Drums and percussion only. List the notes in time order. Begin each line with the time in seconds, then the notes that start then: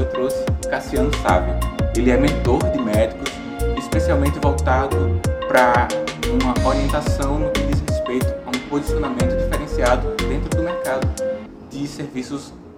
0.15 high woodblock
0.30 cabasa
0.47 kick
0.63 closed hi-hat
0.96 cabasa
1.13 snare, high woodblock
1.29 kick, closed hi-hat
1.62 cabasa, high woodblock
1.79 kick
1.95 closed hi-hat
2.28 snare, cabasa, high woodblock
2.45 kick
2.61 kick, closed hi-hat
2.79 high woodblock
2.93 kick, cabasa
3.26 snare, closed hi-hat
3.60 cabasa
3.77 high woodblock
3.92 kick, closed hi-hat
4.26 cabasa, high woodblock
4.43 kick
4.58 closed hi-hat
4.91 cabasa, high woodblock
5.24 kick, closed hi-hat
5.42 high woodblock
5.57 snare, cabasa
5.74 kick, cross-stick
5.90 snare, closed hi-hat
6.07 snare
6.23 snare, cabasa
6.40 snare, high woodblock
6.56 kick, crash
6.89 cabasa, high woodblock
7.06 kick
7.22 closed hi-hat
7.55 snare, cabasa, high woodblock
7.73 kick
7.88 kick, closed hi-hat
8.06 high woodblock
8.21 kick, cabasa
8.54 snare, closed hi-hat
8.87 cabasa
9.05 high woodblock
9.20 kick, closed hi-hat
9.53 cabasa, high woodblock
9.86 snare, closed hi-hat
10.19 snare, cabasa, high woodblock
10.52 kick, closed hi-hat
10.70 high woodblock
10.85 cabasa
11.02 kick
11.17 closed hi-hat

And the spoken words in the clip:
eu trouxe o Cassiano Sávio. Ele é mentor de médicos, especialmente voltado para uma orientação no que diz respeito a um posicionamento diferenciado dentro do mercado de serviços